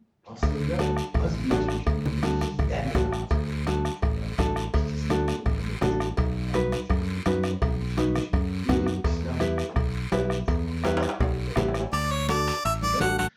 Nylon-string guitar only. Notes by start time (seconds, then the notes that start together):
0.79 D4 F#4 A4
1.50 D4 F#4 A4
2.23 D4 F#4 A4
2.95 D4 F#4 A4
3.67 D4 F#4 A4
4.39 D4 F#4 A4
5.10 D4 F#4 A4
5.82 D4 F#4 A4
6.54 D#4 F#4 B4
7.26 D#4 F#4 B4
7.97 D#4 F#4 B4
8.69 D#4 F#4 B4 F#5
9.40 E4 G4 B4
10.12 E4 G4 B4
10.84 E4 G4 B4
11.56 E4 G4 B4
12.29 D4 F#4 A4
13.00 D4 F#4 A4